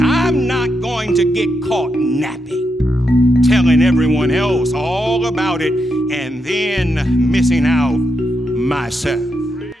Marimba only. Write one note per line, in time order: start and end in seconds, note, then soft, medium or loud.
0.00 0.20 D#4 medium
0.23 0.48 F#4 medium
0.52 1.02 F#4 medium
1.08 1.33 F4 medium
1.38 1.62 D#4 medium
1.66 1.91 F#4 medium
1.94 2.44 D#4 medium
2.51 2.76 F#4 medium
3.08 3.33 B3 medium
3.36 3.61 B3 medium
3.64 3.89 B3 medium
3.92 4.17 D#4 medium
4.21 4.46 F#4 medium
4.49 4.99 F#4 medium
5.06 5.31 F4 medium
5.35 5.60 D#4 medium
5.63 5.88 F#4 medium
5.91 6.41 D#4 medium
6.49 6.74 F#4 medium
7.06 7.31 B3 medium
7.34 7.59 B3 medium
7.62 7.87 B3 medium
7.90 8.16 D#4 medium
8.19 8.44 F#4 medium
8.47 8.97 F#4 medium
9.04 9.29 F4 medium
9.32 9.58 D#4 medium
9.61 9.72 G#4 medium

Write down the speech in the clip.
I'm not going to get caught napping, telling everyone else all about it, and then missing out myself.